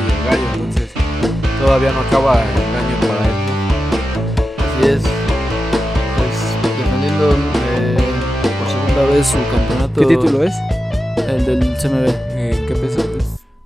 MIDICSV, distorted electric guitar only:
0, 0, Header, 1, 2, 480
1, 0, Start_track
1, 0, Tempo, 452148
1, 805, Time_signature, 4, 2, 24, 8
1, 14190, End_track
2, 0, Start_track
2, 0, Title_t, "Distorted electric guitar"
2, 0, Program_c, 0, 30
2, 82, Note_on_c, 0, 50, 89
2, 88, Note_on_c, 0, 57, 98
2, 96, Note_on_c, 0, 62, 88
2, 317, Note_off_c, 0, 50, 0
2, 320, Note_off_c, 0, 57, 0
2, 321, Note_on_c, 0, 48, 83
2, 324, Note_off_c, 0, 62, 0
2, 325, Note_on_c, 0, 55, 82
2, 334, Note_on_c, 0, 60, 94
2, 556, Note_off_c, 0, 48, 0
2, 558, Note_off_c, 0, 55, 0
2, 562, Note_off_c, 0, 60, 0
2, 566, Note_on_c, 0, 45, 58
2, 576, Note_on_c, 0, 52, 71
2, 757, Note_off_c, 0, 45, 0
2, 762, Note_off_c, 0, 52, 0
2, 1022, Note_on_c, 0, 50, 89
2, 1033, Note_on_c, 0, 57, 90
2, 1043, Note_on_c, 0, 62, 86
2, 1265, Note_off_c, 0, 50, 0
2, 1271, Note_off_c, 0, 57, 0
2, 1276, Note_off_c, 0, 62, 0
2, 1292, Note_on_c, 0, 45, 61
2, 1299, Note_on_c, 0, 52, 70
2, 1479, Note_off_c, 0, 45, 0
2, 1483, Note_off_c, 0, 52, 0
2, 1523, Note_on_c, 0, 52, 91
2, 1524, Note_on_c, 0, 45, 88
2, 1532, Note_on_c, 0, 57, 91
2, 1755, Note_off_c, 0, 45, 0
2, 1755, Note_off_c, 0, 52, 0
2, 1759, Note_on_c, 0, 48, 95
2, 1760, Note_off_c, 0, 57, 0
2, 1769, Note_on_c, 0, 55, 99
2, 1782, Note_on_c, 0, 60, 103
2, 1993, Note_off_c, 0, 48, 0
2, 1998, Note_off_c, 0, 55, 0
2, 2000, Note_on_c, 0, 45, 84
2, 2004, Note_off_c, 0, 60, 0
2, 2013, Note_on_c, 0, 57, 94
2, 2018, Note_on_c, 0, 52, 91
2, 2473, Note_off_c, 0, 45, 0
2, 2479, Note_off_c, 0, 57, 0
2, 2481, Note_off_c, 0, 52, 0
2, 2488, Note_on_c, 0, 48, 77
2, 2494, Note_on_c, 0, 55, 86
2, 2500, Note_on_c, 0, 60, 100
2, 2717, Note_off_c, 0, 48, 0
2, 2719, Note_off_c, 0, 55, 0
2, 2722, Note_off_c, 0, 60, 0
2, 2733, Note_on_c, 0, 45, 85
2, 2740, Note_on_c, 0, 52, 83
2, 2747, Note_on_c, 0, 57, 90
2, 3184, Note_off_c, 0, 57, 0
2, 3193, Note_off_c, 0, 52, 0
2, 3197, Note_on_c, 0, 57, 88
2, 3199, Note_off_c, 0, 45, 0
2, 3201, Note_on_c, 0, 64, 87
2, 3216, Note_on_c, 0, 69, 93
2, 3431, Note_off_c, 0, 57, 0
2, 3433, Note_off_c, 0, 64, 0
2, 3440, Note_off_c, 0, 69, 0
2, 3446, Note_on_c, 0, 55, 80
2, 3449, Note_on_c, 0, 62, 81
2, 3457, Note_on_c, 0, 67, 97
2, 3915, Note_off_c, 0, 55, 0
2, 3916, Note_off_c, 0, 62, 0
2, 3917, Note_on_c, 0, 50, 79
2, 3920, Note_off_c, 0, 67, 0
2, 3929, Note_on_c, 0, 57, 92
2, 3931, Note_on_c, 0, 62, 93
2, 4149, Note_off_c, 0, 50, 0
2, 4154, Note_on_c, 0, 48, 90
2, 4156, Note_off_c, 0, 57, 0
2, 4157, Note_off_c, 0, 62, 0
2, 4170, Note_on_c, 0, 60, 92
2, 4172, Note_on_c, 0, 55, 98
2, 4389, Note_off_c, 0, 48, 0
2, 4397, Note_off_c, 0, 60, 0
2, 4398, Note_off_c, 0, 55, 0
2, 4401, Note_on_c, 0, 45, 59
2, 4403, Note_on_c, 0, 52, 76
2, 4591, Note_off_c, 0, 45, 0
2, 4592, Note_off_c, 0, 52, 0
2, 4867, Note_on_c, 0, 50, 85
2, 4878, Note_on_c, 0, 57, 91
2, 4891, Note_on_c, 0, 62, 89
2, 5105, Note_off_c, 0, 50, 0
2, 5110, Note_off_c, 0, 57, 0
2, 5117, Note_off_c, 0, 62, 0
2, 5118, Note_on_c, 0, 52, 70
2, 5121, Note_on_c, 0, 45, 66
2, 5310, Note_off_c, 0, 52, 0
2, 5311, Note_off_c, 0, 45, 0
2, 5349, Note_on_c, 0, 45, 77
2, 5358, Note_on_c, 0, 52, 90
2, 5363, Note_on_c, 0, 57, 95
2, 5584, Note_off_c, 0, 45, 0
2, 5588, Note_on_c, 0, 48, 89
2, 5590, Note_off_c, 0, 52, 0
2, 5593, Note_off_c, 0, 57, 0
2, 5594, Note_on_c, 0, 55, 91
2, 5602, Note_on_c, 0, 60, 102
2, 5822, Note_off_c, 0, 48, 0
2, 5826, Note_on_c, 0, 45, 80
2, 5828, Note_off_c, 0, 55, 0
2, 5832, Note_off_c, 0, 60, 0
2, 5836, Note_on_c, 0, 52, 90
2, 5844, Note_on_c, 0, 57, 96
2, 6305, Note_off_c, 0, 45, 0
2, 6306, Note_off_c, 0, 52, 0
2, 6309, Note_on_c, 0, 48, 82
2, 6310, Note_on_c, 0, 55, 90
2, 6313, Note_off_c, 0, 57, 0
2, 6323, Note_on_c, 0, 60, 96
2, 6546, Note_off_c, 0, 48, 0
2, 6546, Note_off_c, 0, 55, 0
2, 6553, Note_off_c, 0, 60, 0
2, 6562, Note_on_c, 0, 45, 89
2, 6566, Note_on_c, 0, 52, 97
2, 6577, Note_on_c, 0, 57, 92
2, 7026, Note_off_c, 0, 57, 0
2, 7032, Note_off_c, 0, 45, 0
2, 7034, Note_off_c, 0, 52, 0
2, 7038, Note_on_c, 0, 64, 92
2, 7039, Note_on_c, 0, 57, 93
2, 7056, Note_on_c, 0, 69, 93
2, 7258, Note_off_c, 0, 57, 0
2, 7258, Note_on_c, 0, 55, 81
2, 7266, Note_off_c, 0, 64, 0
2, 7266, Note_on_c, 0, 62, 86
2, 7277, Note_off_c, 0, 69, 0
2, 7277, Note_on_c, 0, 67, 94
2, 7740, Note_off_c, 0, 55, 0
2, 7744, Note_off_c, 0, 62, 0
2, 7749, Note_on_c, 0, 50, 92
2, 7750, Note_off_c, 0, 67, 0
2, 7756, Note_on_c, 0, 57, 85
2, 7760, Note_on_c, 0, 62, 96
2, 7986, Note_off_c, 0, 50, 0
2, 7989, Note_off_c, 0, 57, 0
2, 7991, Note_off_c, 0, 62, 0
2, 7995, Note_on_c, 0, 48, 87
2, 7995, Note_on_c, 0, 55, 94
2, 8008, Note_on_c, 0, 60, 104
2, 8229, Note_off_c, 0, 48, 0
2, 8229, Note_off_c, 0, 55, 0
2, 8235, Note_off_c, 0, 60, 0
2, 8243, Note_on_c, 0, 52, 64
2, 8245, Note_on_c, 0, 45, 64
2, 8432, Note_off_c, 0, 52, 0
2, 8433, Note_off_c, 0, 45, 0
2, 8485, Note_on_c, 0, 48, 80
2, 8490, Note_on_c, 0, 55, 87
2, 8498, Note_on_c, 0, 60, 93
2, 8939, Note_off_c, 0, 55, 0
2, 8952, Note_on_c, 0, 55, 82
2, 8954, Note_off_c, 0, 48, 0
2, 8956, Note_off_c, 0, 60, 0
2, 8960, Note_on_c, 0, 62, 95
2, 8965, Note_on_c, 0, 67, 90
2, 9410, Note_on_c, 0, 48, 94
2, 9413, Note_off_c, 0, 55, 0
2, 9426, Note_off_c, 0, 62, 0
2, 9426, Note_on_c, 0, 55, 86
2, 9430, Note_on_c, 0, 60, 107
2, 9434, Note_off_c, 0, 67, 0
2, 9897, Note_off_c, 0, 48, 0
2, 9901, Note_on_c, 0, 45, 78
2, 9905, Note_off_c, 0, 55, 0
2, 9907, Note_off_c, 0, 60, 0
2, 9910, Note_on_c, 0, 52, 88
2, 9919, Note_on_c, 0, 57, 101
2, 10383, Note_off_c, 0, 45, 0
2, 10387, Note_off_c, 0, 52, 0
2, 10391, Note_off_c, 0, 57, 0
2, 14190, End_track
0, 0, End_of_file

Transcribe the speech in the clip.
y el Gallo, entonces todavía no acaba el año para él, ¿no? Así es. Pues defendiendo eh, por segunda vez su campeonato. ¿Qué título es? El del CMB. Eh, ¿En qué peso? Es